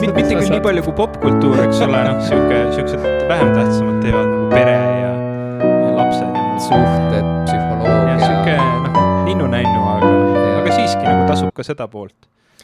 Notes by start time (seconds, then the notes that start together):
Already playing: E2 E4 C#5
0.15 D2 G4 D5
1.22 A2 C#4 A4
1.57 C#5
1.93 E5
2.31 D2 F#4 D5
3.04 C5
3.40 A2 E4 B4
4.13 B4
4.51 B2 F#4 D#5
5.60 F#3 B3 D#4 D#5
5.99 F#5
6.35 A5
6.72 E2 D5 G5
7.48 F#5
7.85 E2 G4 E5
8.22 G5
8.59 C6
8.95 F#2 D5 B5
9.65 A5
10.02 G2 F4 B4
10.35 D5
10.69 F5
11.05 F#2 A#4 F#5